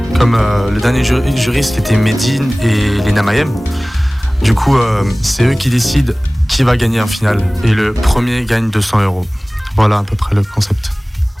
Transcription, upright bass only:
0.00 0.20 D#2 medium
0.21 0.49 A#1 medium
0.51 0.78 G#1 medium
0.79 1.07 C2 medium
1.08 1.36 C#2 medium
1.36 1.52 A#1 medium
1.54 muted upright bass stroke soft
1.65 1.81 C2 medium
1.83 muted upright bass stroke soft
1.94 2.10 G#1 medium
2.12 muted upright bass stroke soft
2.23 2.39 G#2 medium
2.40 muted upright bass stroke soft
2.51 2.79 F#2 medium
2.80 3.08 C#2 medium
3.08 3.36 G#2 medium
3.37 3.53 F#2 medium
3.54 muted upright bass stroke soft
3.65 3.93 D#2 medium
3.94 4.22 C#2 medium
4.22 4.51 C2 medium
4.51 4.80 B1 medium
4.81 5.09 A#1 medium
5.10 5.37 G#1 medium
5.38 5.66 F#1 medium
5.68 5.95 A#1 medium
5.96 6.23 C2 medium
6.24 6.52 D2 medium
6.53 6.81 F#2 medium
6.81 7.09 G#2 medium
7.10 7.38 F#2 medium
7.39 7.67 F2 medium
7.67 7.95 G#2 medium
7.96 8.12 C#2 medium

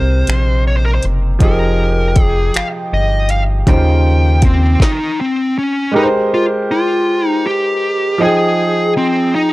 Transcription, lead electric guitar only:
0.00 0.64 C5 medium
0.68 0.76 C#5 medium
0.77 0.85 C5 medium
0.86 0.94 A#4 medium
0.95 1.03 C5 medium
1.43 2.23 A#4 medium
2.23 2.58 G#4 medium
2.56 2.66 F5 medium
2.94 3.31 D#5 medium
3.31 3.41 F5 loud
3.69 5.53 G5 medium
4.45 4.82 C4 medium
4.83 5.20 D#4 medium
5.21 5.58 C4 medium
5.58 5.92 C#4 medium
5.96 6.06 D#4 loud
6.34 6.44 F4 medium
6.71 7.27 F4 loud
7.27 7.46 D#4 loud
7.47 8.22 G4 loud
8.22 8.92 G#4 loud
8.98 9.35 C4 medium
9.35 9.53 D#4 loud

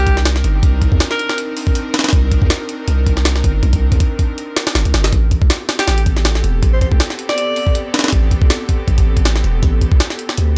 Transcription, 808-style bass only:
0.00 0.43 C2 medium
0.44 0.61 G1 loud
0.63 0.90 C2 loud
0.92 1.00 D#2 medium
2.13 2.40 C2 loud
2.42 2.49 D#2 loud
2.88 3.43 C2 medium
3.44 3.61 G1 loud
3.63 3.90 C2 loud
3.92 3.99 D#2 medium
4.75 4.84 G1 medium
4.86 4.93 C2 medium
4.94 5.11 G1 loud
5.13 5.40 A1 loud
5.42 5.49 C2 medium
5.88 6.43 A1 medium
6.44 6.61 E1 loud
6.63 6.90 A1 loud
6.92 6.99 C2 loud
8.13 8.40 A1 loud
8.42 8.49 C2 loud
8.88 9.43 A1 medium
9.44 9.61 E1 loud
9.63 9.90 A1 loud
9.92 9.99 C2 loud
10.38 10.58 D2 medium

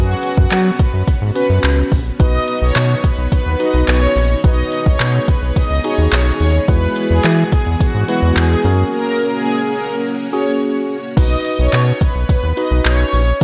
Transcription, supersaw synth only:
0.00 0.15 F#4 loud
0.37 0.57 F#4 medium
0.80 0.90 B4 medium
1.36 1.46 B4 medium
2.20 2.40 D#5 loud
2.62 2.82 C#5 medium
3.04 3.14 B4 medium
3.32 3.52 B4 loud
3.60 3.70 D#5 medium
3.88 4.28 C#5 medium
4.44 4.64 D#5 loud
4.86 5.06 C#5 medium
5.28 5.38 B4 medium
5.56 5.76 D#5 medium
5.84 5.94 C#5 medium
6.12 6.22 C#5 medium
6.40 6.50 C#5 medium
6.68 6.88 B4 loud
7.10 7.31 G#4 medium
7.52 7.62 G#4 medium
7.80 8.01 F#4 medium
8.08 8.18 F#4 medium
8.36 8.76 G#4 medium
8.92 9.13 A#4 loud
9.35 9.55 G#4 medium
9.77 9.87 A#4 medium
10.33 10.43 C#5 medium
11.17 11.37 D#5 loud
11.59 11.79 C#5 medium
12.01 12.11 B4 medium
12.29 12.49 B4 loud
12.57 12.67 D#5 medium
12.85 13.25 C#5 medium

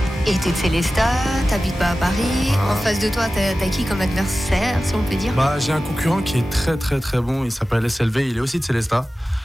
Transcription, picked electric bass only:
0.07 0.21 C2 medium
0.26 0.41 C2 medium
0.45 0.60 C2 medium
0.65 0.80 C2 medium
0.86 1.00 F1 medium
1.05 1.20 F1 medium
1.24 1.39 F1 medium
1.43 1.58 F1 medium
1.64 1.79 F1 medium
1.82 1.97 F1 medium
2.02 2.17 F1 medium
2.21 2.37 F1 medium
2.43 6.61 G1 medium

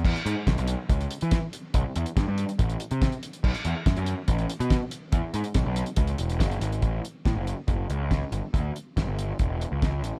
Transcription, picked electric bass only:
0.04 0.13 E2 loud
0.26 0.34 G#2 loud
0.47 0.55 B1 medium
0.58 0.74 B1 medium
0.89 1.06 C#2 loud
1.22 1.38 E3 medium
1.74 1.82 C2 loud
1.96 2.04 E2 loud
2.17 2.25 G2 medium
2.28 2.44 G2 loud
2.59 2.75 A1 loud
2.91 3.07 C3 loud
3.44 3.52 B1 loud
3.65 3.73 E2 loud
3.86 3.94 F#2 medium
3.97 4.13 F#2 loud
4.28 4.45 A1 loud
4.60 4.76 B2 medium
5.13 5.21 E2 loud
5.34 5.42 G#2 loud
5.55 5.64 B1 medium
5.66 5.82 B1 medium
5.98 6.14 C#2 loud
6.19 6.38 E1 medium
6.40 6.60 F#1 medium
6.61 6.80 G#1 medium
6.83 6.99 A1 medium
7.26 7.34 A2 medium
7.35 7.52 F#1 medium
7.68 7.85 F#1 medium
7.90 8.22 C#2 medium
8.32 8.40 G1 medium
8.54 8.70 D2 loud
8.97 9.05 G1 medium
9.07 9.32 G1 medium
9.40 9.64 E1 medium
9.72 10.03 C#2 medium
10.03 10.11 A1 medium

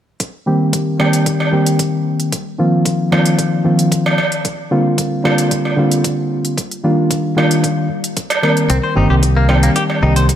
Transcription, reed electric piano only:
0.46 0.96 D#3 medium
0.46 0.97 G3 medium
0.46 0.97 A#3 medium
0.46 0.97 C4 medium
0.46 0.97 G4 medium
0.99 1.50 D#3 medium
0.99 1.50 G3 medium
0.99 1.50 A#3 medium
0.99 1.50 C4 medium
0.99 1.50 G4 medium
1.51 2.30 D#3 medium
1.51 2.30 G3 medium
1.51 2.31 A#3 medium
1.51 2.31 C4 medium
1.51 2.31 G4 medium
2.58 3.09 D#3 medium
2.58 3.09 F3 medium
2.58 3.09 A#3 medium
2.58 3.09 C4 medium
2.58 3.09 F4 medium
3.12 3.62 D#3 medium
3.12 3.62 F3 medium
3.12 3.62 A#3 medium
3.12 3.62 C4 medium
3.12 3.62 F4 medium
3.64 4.16 D#3 medium
3.64 4.16 F3 medium
3.64 4.17 A#3 medium
3.64 4.17 C4 medium
3.64 4.17 F4 medium
4.71 5.21 D3 medium
4.71 5.21 G3 medium
4.71 5.22 A#3 medium
4.71 5.22 C4 medium
4.71 5.22 F4 medium
5.24 5.74 D3 medium
5.24 5.74 G3 medium
5.24 5.74 A#3 medium
5.24 5.75 C4 medium
5.24 5.75 F4 medium
5.77 6.55 D3 medium
5.77 6.56 G3 medium
5.77 6.56 A#3 medium
5.77 6.56 C4 medium
5.77 6.56 F4 medium
6.83 7.34 D#3 medium
6.83 7.34 G3 medium
6.83 7.34 A#3 medium
6.83 7.34 D4 medium
6.83 7.34 F4 medium
7.36 7.87 D#3 medium
7.36 7.87 G3 medium
7.36 7.87 A#3 medium
7.36 7.87 D4 medium
7.36 7.87 F4 medium
8.42 8.93 D#3 medium
8.42 8.93 G3 medium
8.42 8.93 A#3 medium
8.42 8.93 C4 medium
8.42 8.93 A#4 medium
8.95 9.46 D#3 medium
8.95 9.46 G3 medium
8.95 9.46 A#3 medium
8.95 9.46 C4 medium
8.95 9.46 G4 medium
9.49 9.99 D#3 medium
9.49 9.99 G3 medium
9.49 9.99 A#3 medium
9.49 9.99 C4 medium
9.49 10.00 G4 medium
10.02 10.36 D#3 medium
10.02 10.36 G3 medium
10.02 10.36 A#3 medium
10.02 10.36 C4 medium
10.02 10.36 G4 medium

